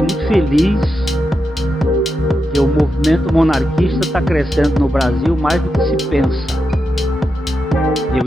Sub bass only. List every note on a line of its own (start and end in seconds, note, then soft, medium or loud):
0.21 0.30 C2 medium
0.58 0.89 C2 loud
0.95 1.26 C2 loud
1.32 1.40 G1 loud
1.57 1.73 C2 medium
1.81 1.90 C2 medium
2.19 2.26 C2 medium
2.55 2.85 C2 loud
2.92 3.22 C2 loud
3.29 3.37 G1 loud
3.53 3.70 C2 medium
3.78 3.86 C2 loud
4.15 4.23 C2 medium
4.52 4.82 C2 loud
4.89 5.19 C2 medium
5.25 5.34 G1 loud
5.50 5.67 C2 medium
5.75 5.83 C2 medium
6.12 6.20 C2 medium
6.49 6.79 C2 loud
6.86 7.16 C2 loud
7.22 7.31 G1 loud
7.47 7.63 C2 medium
7.72 7.80 C2 loud
8.08 8.17 C2 medium